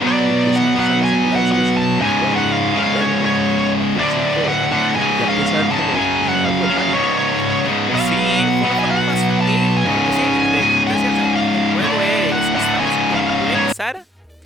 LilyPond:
<<
  \new Staff \with { instrumentName = "Lead electric guitar" } { \time 4/4 \tempo 4 = 122 d''4 fis''8 fis''8 \tuplet 3/2 { gis''4 fis''8 } fis''8 a''8 | \tuplet 3/2 { gis''4 fis''8 eis''4 eis''8 } cis''8 cis''4 r8 | d''4 fis''8 fis''8 \tuplet 3/2 { gis''4 eis''8 } eis''8 a''8 | \tuplet 3/2 { gis''4 fis''8 eis''4 eis''8 } cis''8 cis''4 r8 |
eis''8. fis''4 gis''16 fis''4 a''8. gis''16~ | gis''2 gis''4 eis''8. r16 | d''4 fis''8 fis''8 \tuplet 3/2 { gis''4 eis''8 } eis''8 cis''8 | }
  \new Staff \with { instrumentName = "Distorted electric guitar" } { \clef bass \time 4/4 <b, fis b>4. <b, fis b>2~ <b, fis b>8 | <cis, gis, cis>4. <cis, gis, cis>2~ <cis, gis, cis>8 | <d, a, d>4. <d, a, d>8 <cis, gis, cis>4. <cis, gis, cis>8 | <fis, cis fis>4. <fis, cis fis>8 <cis, gis, cis>4. <cis, gis, cis>8 |
<b, fis b>4. <b, fis b>2~ <b, fis b>8 | <cis, gis, cis>4. <cis, gis, cis>2~ <cis, gis, cis>8 | <d, a, d>4. <d, a, d>8 <cis, gis, cis>4. <cis, gis, cis>8 | }
>>